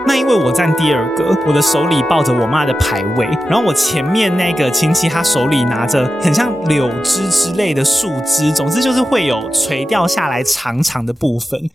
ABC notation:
X:1
M:3/4
L:1/16
Q:1/4=69
K:A
V:1 name="Flute"
z2 a4 a4 a2 | f2 f4 f4 f2 | g4 a4 e4 | e4 e3 d c3 B |]
V:2 name="Oboe"
c3 B A3 G F3 E | B3 A G2 F A G3 A | B3 A G3 F G3 z | A8 z4 |]
V:3 name="French horn"
z2 E4 E4 E2 | F2 F4 F4 F2 | E4 D4 D4 | C8- C2 z2 |]
V:4 name="Clarinet"
E12 | D4 B,2 z2 A,4 | G,8 B,4 | C6 E2 F3 G |]
V:5 name="Bassoon" clef=bass
C,,4 C,,4 C,,4 | D,,4 D,,4 D,,4 | E,,4 F,,4 E,,4 | A,,8- A,,2 z2 |]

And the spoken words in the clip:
那因为我站第二个，我的手里抱着我妈的牌。位，然后我前面那个亲戚，他手里拿着很像柳枝之类的树枝，总之就是会有垂掉下来长长的部分。